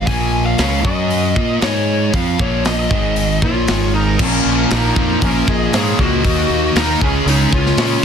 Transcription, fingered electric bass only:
0, 0, Header, 1, 2, 480
1, 0, Start_track
1, 0, Key_signature, -5, "minor"
1, 0, Tempo, 514139
1, 68, Time_signature, 4, 2, 24, 8
1, 7506, End_track
2, 0, Start_track
2, 0, Title_t, "Fingered electric bass"
2, 0, Program_c, 0, 33
2, 64, Note_on_c, 0, 34, 90
2, 515, Note_off_c, 0, 34, 0
2, 553, Note_on_c, 0, 37, 87
2, 776, Note_off_c, 0, 37, 0
2, 787, Note_on_c, 0, 42, 93
2, 1237, Note_off_c, 0, 42, 0
2, 1270, Note_on_c, 0, 46, 91
2, 1496, Note_off_c, 0, 46, 0
2, 1518, Note_on_c, 0, 44, 92
2, 1964, Note_off_c, 0, 44, 0
2, 1993, Note_on_c, 0, 41, 87
2, 2219, Note_off_c, 0, 41, 0
2, 2235, Note_on_c, 0, 34, 89
2, 2683, Note_off_c, 0, 34, 0
2, 2713, Note_on_c, 0, 32, 88
2, 3162, Note_off_c, 0, 32, 0
2, 3194, Note_on_c, 0, 34, 84
2, 3420, Note_off_c, 0, 34, 0
2, 3443, Note_on_c, 0, 32, 88
2, 3887, Note_off_c, 0, 32, 0
2, 3914, Note_on_c, 0, 34, 95
2, 4093, Note_off_c, 0, 34, 0
2, 4157, Note_on_c, 0, 34, 89
2, 4335, Note_off_c, 0, 34, 0
2, 4405, Note_on_c, 0, 34, 95
2, 4580, Note_off_c, 0, 34, 0
2, 4632, Note_on_c, 0, 41, 86
2, 4811, Note_off_c, 0, 41, 0
2, 4873, Note_on_c, 0, 34, 98
2, 5052, Note_off_c, 0, 34, 0
2, 5113, Note_on_c, 0, 34, 88
2, 5291, Note_off_c, 0, 34, 0
2, 5350, Note_on_c, 0, 44, 97
2, 5529, Note_off_c, 0, 44, 0
2, 5590, Note_on_c, 0, 37, 99
2, 5829, Note_off_c, 0, 37, 0
2, 5829, Note_on_c, 0, 39, 99
2, 6008, Note_off_c, 0, 39, 0
2, 6063, Note_on_c, 0, 39, 90
2, 6244, Note_off_c, 0, 39, 0
2, 6304, Note_on_c, 0, 39, 91
2, 6484, Note_off_c, 0, 39, 0
2, 6549, Note_on_c, 0, 37, 96
2, 6727, Note_off_c, 0, 37, 0
2, 6775, Note_on_c, 0, 37, 93
2, 6957, Note_off_c, 0, 37, 0
2, 7023, Note_on_c, 0, 37, 94
2, 7202, Note_off_c, 0, 37, 0
2, 7254, Note_on_c, 0, 46, 92
2, 7436, Note_off_c, 0, 46, 0
2, 7506, End_track
0, 0, End_of_file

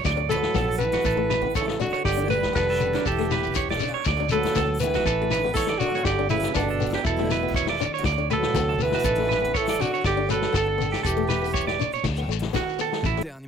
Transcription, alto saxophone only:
0, 0, Header, 1, 2, 480
1, 0, Start_track
1, 0, Key_signature, 2, "major"
1, 0, Tempo, 499584
1, 55, Time_signature, 4, 2, 24, 8
1, 12709, End_track
2, 0, Start_track
2, 0, Title_t, "Alto saxophone"
2, 0, Program_c, 0, 65
2, 281, Note_on_c, 0, 69, 100
2, 735, Note_off_c, 0, 69, 0
2, 753, Note_on_c, 0, 71, 100
2, 1447, Note_off_c, 0, 71, 0
2, 1499, Note_on_c, 0, 69, 81
2, 1722, Note_off_c, 0, 69, 0
2, 1738, Note_on_c, 0, 66, 76
2, 1961, Note_off_c, 0, 66, 0
2, 1971, Note_on_c, 0, 67, 82
2, 2198, Note_off_c, 0, 67, 0
2, 2210, Note_on_c, 0, 71, 93
2, 2438, Note_off_c, 0, 71, 0
2, 2453, Note_on_c, 0, 71, 107
2, 2946, Note_on_c, 0, 67, 88
2, 2960, Note_off_c, 0, 71, 0
2, 3664, Note_off_c, 0, 67, 0
2, 4147, Note_on_c, 0, 69, 104
2, 4591, Note_off_c, 0, 69, 0
2, 4614, Note_on_c, 0, 71, 97
2, 5300, Note_off_c, 0, 71, 0
2, 5321, Note_on_c, 0, 69, 91
2, 5558, Note_on_c, 0, 66, 88
2, 5572, Note_off_c, 0, 69, 0
2, 5803, Note_on_c, 0, 67, 97
2, 5817, Note_off_c, 0, 66, 0
2, 6045, Note_off_c, 0, 67, 0
2, 6050, Note_on_c, 0, 64, 88
2, 6276, Note_off_c, 0, 64, 0
2, 6282, Note_on_c, 0, 62, 86
2, 6738, Note_off_c, 0, 62, 0
2, 6762, Note_on_c, 0, 64, 82
2, 7453, Note_off_c, 0, 64, 0
2, 8005, Note_on_c, 0, 69, 106
2, 8479, Note_on_c, 0, 71, 104
2, 8493, Note_off_c, 0, 69, 0
2, 9194, Note_on_c, 0, 69, 100
2, 9208, Note_off_c, 0, 71, 0
2, 9424, Note_on_c, 0, 66, 88
2, 9439, Note_off_c, 0, 69, 0
2, 9662, Note_off_c, 0, 66, 0
2, 9673, Note_on_c, 0, 67, 90
2, 9899, Note_on_c, 0, 69, 93
2, 9913, Note_off_c, 0, 67, 0
2, 10139, Note_off_c, 0, 69, 0
2, 10159, Note_on_c, 0, 69, 100
2, 10629, Note_on_c, 0, 67, 83
2, 10643, Note_off_c, 0, 69, 0
2, 11343, Note_off_c, 0, 67, 0
2, 12709, End_track
0, 0, End_of_file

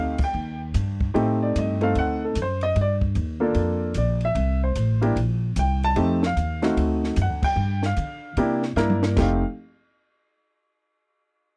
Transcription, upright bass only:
0, 0, Header, 1, 2, 480
1, 0, Start_track
1, 0, Tempo, 402145
1, 1358, Time_signature, 4, 2, 24, 8
1, 13798, End_track
2, 0, Start_track
2, 0, Title_t, "Upright bass"
2, 0, Program_c, 0, 32
2, 0, Note_on_c, 0, 38, 86
2, 383, Note_off_c, 0, 38, 0
2, 403, Note_on_c, 0, 39, 84
2, 866, Note_off_c, 0, 39, 0
2, 889, Note_on_c, 0, 43, 94
2, 1349, Note_off_c, 0, 43, 0
2, 1368, Note_on_c, 0, 45, 86
2, 1828, Note_off_c, 0, 45, 0
2, 1855, Note_on_c, 0, 43, 82
2, 2312, Note_off_c, 0, 43, 0
2, 2332, Note_on_c, 0, 38, 84
2, 2790, Note_off_c, 0, 38, 0
2, 2809, Note_on_c, 0, 42, 88
2, 3269, Note_off_c, 0, 42, 0
2, 3291, Note_on_c, 0, 43, 92
2, 3749, Note_off_c, 0, 43, 0
2, 3765, Note_on_c, 0, 39, 88
2, 4226, Note_off_c, 0, 39, 0
2, 4238, Note_on_c, 0, 41, 82
2, 4702, Note_off_c, 0, 41, 0
2, 4721, Note_on_c, 0, 34, 94
2, 5183, Note_off_c, 0, 34, 0
2, 5191, Note_on_c, 0, 36, 92
2, 5658, Note_off_c, 0, 36, 0
2, 5680, Note_on_c, 0, 33, 80
2, 6143, Note_off_c, 0, 33, 0
2, 6158, Note_on_c, 0, 34, 85
2, 6622, Note_off_c, 0, 34, 0
2, 6639, Note_on_c, 0, 36, 95
2, 7103, Note_off_c, 0, 36, 0
2, 7122, Note_on_c, 0, 41, 91
2, 7584, Note_off_c, 0, 41, 0
2, 7596, Note_on_c, 0, 39, 81
2, 8061, Note_off_c, 0, 39, 0
2, 8077, Note_on_c, 0, 38, 82
2, 8541, Note_off_c, 0, 38, 0
2, 8556, Note_on_c, 0, 42, 93
2, 8703, Note_off_c, 0, 42, 0
2, 8703, Note_on_c, 0, 38, 52
2, 8857, Note_off_c, 0, 38, 0
2, 8865, Note_on_c, 0, 36, 60
2, 9018, Note_off_c, 0, 36, 0
2, 9023, Note_on_c, 0, 43, 91
2, 9494, Note_off_c, 0, 43, 0
2, 9512, Note_on_c, 0, 50, 90
2, 9979, Note_off_c, 0, 50, 0
2, 9988, Note_on_c, 0, 48, 85
2, 10450, Note_off_c, 0, 48, 0
2, 10457, Note_on_c, 0, 43, 95
2, 10932, Note_off_c, 0, 43, 0
2, 10946, Note_on_c, 0, 29, 95
2, 11237, Note_off_c, 0, 29, 0
2, 13798, End_track
0, 0, End_of_file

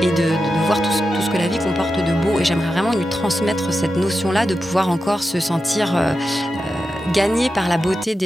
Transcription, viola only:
0, 0, Header, 1, 2, 480
1, 0, Start_track
1, 0, Tempo, 821918
1, 174, Time_signature, 6, 3, 24, 8
1, 1605, Tempo, 852273
1, 3525, Tempo, 816327
1, 4629, End_track
2, 0, Start_track
2, 0, Title_t, "Viola"
2, 0, Program_c, 0, 41
2, 0, Note_on_c, 0, 64, 57
2, 150, Note_off_c, 0, 64, 0
2, 178, Note_on_c, 0, 63, 64
2, 863, Note_off_c, 0, 63, 0
2, 887, Note_on_c, 0, 61, 55
2, 1591, Note_off_c, 0, 61, 0
2, 1605, Note_on_c, 0, 61, 45
2, 2311, Note_off_c, 0, 61, 0
2, 2330, Note_on_c, 0, 61, 37
2, 2922, Note_off_c, 0, 61, 0
2, 3059, Note_on_c, 0, 61, 42
2, 3772, Note_on_c, 0, 63, 40
2, 3781, Note_off_c, 0, 61, 0
2, 4488, Note_off_c, 0, 63, 0
2, 4492, Note_on_c, 0, 63, 40
2, 4629, Note_off_c, 0, 63, 0
2, 4629, End_track
0, 0, End_of_file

